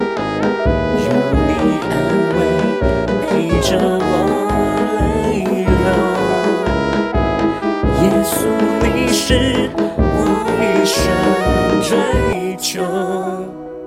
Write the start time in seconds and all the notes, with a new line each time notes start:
Already playing: G4 A#4
0.17 G#1 D#4 G#4, davul high
0.41 G#3 B3 G4 A#4, davul high
0.65 D#2 G#4 B4, davul low
0.78 davul high
0.91 G#3 B3
1.01 davul high
1.11 G#3 B3 G#4 B4, davul high
1.22 davul high
1.33 D#2 D#4 G#4, davul low
1.47 davul high
1.58 A#3 G4, davul high
1.62 G3 D#4
1.82 A#1 G4 A#4, davul high
2.10 G3 A#3, davul high
2.31 D#2 G4 B4, davul high
2.59 G3 A#3, davul high
2.81 A#1 G4 A#4, davul low
2.96 davul high
3.05 A#3 G#4 B4, davul high
3.09 G3
3.19 davul high
3.28 G3 A#3 G4 A#4, davul high
3.41 davul high
3.49 G#1 G#4 C#5, davul low
3.67 davul high
3.78 G#3 B3, davul high
3.90 davul high
4.00 D#2 D#4 G#4, davul high
4.14 davul high
4.23 B3 D#4 G4
4.28 G#3, davul high
4.39 davul high
4.44 D#4 G#4
4.50 G#1, davul high, davul low
4.64 davul high
4.77 G#3 B3, davul high
4.99 D#2, davul low
5.13 davul high
5.24 G#3 B3, davul high
5.36 davul high
5.46 G#3 B3, davul high
5.57 davul high
5.65 C#2 E4 A#4, davul low
5.93 G#3 E4, davul high
6.15 G#1 G#4 B4, davul high
6.30 davul high
6.43 G#3 E4, davul high
6.63 A#4, davul high, davul low
6.68 C#2 E4
6.81 davul high
6.93 G#3 E4, davul high
7.04 davul high
7.13 G#1 E4 G#4, davul low
7.27 davul high
7.39 G#3 E4, davul high
7.61 G#3 D#4 E4 G4
7.72 davul high
7.83 C#2 E4 G#4, davul low
8.11 G#3 E4 G#4, davul high
8.32 G#1 C#4 E4, davul high
8.47 davul high
8.59 G#3 E4, davul high
8.81 C#2, davul high, davul low
8.95 davul high
9.07 G#3 E4, davul high
9.18 davul high
9.30 G#1, davul low
9.43 davul high
9.55 G#3 E4, davul high
9.67 davul high
9.74 G#3 E4, davul high
9.90 davul high
9.97 D#2 D#4 G4, davul low
10.23 G3 D#4 E4 G#4, davul high
10.45 A#1 G4 A#4, davul high
10.62 davul high
10.74 G3 D#4, davul high
10.93 D#2 A#4 C#5
10.99 davul high, davul low
11.11 davul high
11.21 D#4, davul high
11.27 G3
11.35 davul high
11.40 A#4 D#5
11.45 A#1, davul low
11.58 davul high
11.70 G3 D#4, davul high
11.81 davul high
11.87 A#4 C#5
11.91 G3 D#4, davul high
12.03 davul high
12.08 G4 B4
12.13 D#2, davul low
12.27 davul high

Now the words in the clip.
有你安慰，陪着我泪流。耶稣，你是我一生追求，